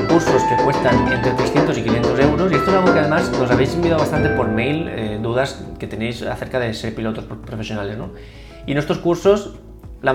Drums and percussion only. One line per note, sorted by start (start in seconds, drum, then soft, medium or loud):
0.09 pandeiro medium
0.09 maracas medium
0.27 pandeiro medium
0.27 maracas medium
0.27 surdo medium
0.43 pandeiro soft
0.43 maracas soft
0.58 pandeiro medium
0.58 maracas medium
0.74 pandeiro medium
0.74 maracas medium
0.92 pandeiro medium
0.92 maracas medium
0.92 surdo loud
1.08 pandeiro soft
1.08 maracas soft
1.23 pandeiro medium
1.38 pandeiro medium
1.38 maracas medium
1.56 pandeiro medium
1.56 maracas medium
1.56 surdo medium
1.73 pandeiro soft
1.73 maracas soft
1.88 pandeiro medium
1.88 surdo medium
2.03 pandeiro medium
2.03 maracas medium
2.21 pandeiro medium
2.21 maracas medium
2.21 surdo medium
2.38 pandeiro soft
2.38 maracas soft
2.53 pandeiro medium
2.68 pandeiro medium
2.68 maracas medium
2.86 pandeiro medium
2.86 maracas medium
2.86 surdo medium
3.03 pandeiro soft
3.03 maracas soft
3.17 pandeiro medium
3.17 maracas medium
3.33 pandeiro medium
3.33 maracas medium
3.51 pandeiro medium
3.51 maracas medium
3.51 surdo loud
3.68 pandeiro soft
3.68 maracas soft
3.83 pandeiro medium
3.98 pandeiro medium
3.98 maracas medium
4.15 surdo medium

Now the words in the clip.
cursos que cuestan entre 300 y 500 euros y esto es algo que además nos habéis enviado bastante por mail, eh, dudas que tenéis acerca de ser pilotos profesionales. ¿no? Y nuestros cursos, la